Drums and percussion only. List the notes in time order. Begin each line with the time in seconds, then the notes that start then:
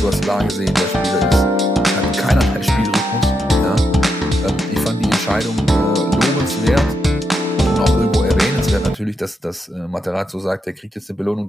0.12 closed hi-hat
0.22 snare, closed hi-hat
0.50 closed hi-hat, tambourine
0.67 closed hi-hat
0.77 snare, clap, closed hi-hat, tambourine
1.04 open hi-hat, tambourine
1.21 closed hi-hat
1.32 kick, closed hi-hat, tambourine
1.59 closed hi-hat, tambourine
1.76 closed hi-hat
1.86 snare, clap, closed hi-hat, tambourine
2.13 open hi-hat, tambourine
2.30 kick, closed hi-hat
2.41 kick, snare, closed hi-hat
2.68 kick, closed hi-hat, tambourine
2.85 closed hi-hat
2.95 snare, clap, closed hi-hat, tambourine
3.23 kick, closed hi-hat, tambourine
3.40 closed hi-hat
3.50 kick, closed hi-hat, tambourine
3.77 kick, closed hi-hat, tambourine
3.94 kick, closed hi-hat
4.04 snare, clap, closed hi-hat, tambourine
4.31 kick, open hi-hat, tambourine
4.48 closed hi-hat
4.59 snare, closed hi-hat
4.86 closed hi-hat, tambourine
5.04 closed hi-hat
5.13 snare, clap, closed hi-hat, tambourine
5.41 open hi-hat, tambourine
5.58 closed hi-hat
5.68 kick, closed hi-hat, tambourine
5.96 closed hi-hat, tambourine
6.12 closed hi-hat
6.22 snare, clap, closed hi-hat, tambourine
6.50 open hi-hat, tambourine
6.67 kick, closed hi-hat
6.77 kick, snare, closed hi-hat
7.04 kick, closed hi-hat, tambourine
7.22 closed hi-hat
7.31 snare, clap, closed hi-hat, tambourine
7.59 kick, open hi-hat, tambourine
7.76 closed hi-hat
7.86 kick, closed hi-hat, tambourine
8.14 kick, closed hi-hat, tambourine
8.30 kick, closed hi-hat
8.41 snare, clap, closed hi-hat, tambourine
8.68 kick, open hi-hat, tambourine
8.85 closed hi-hat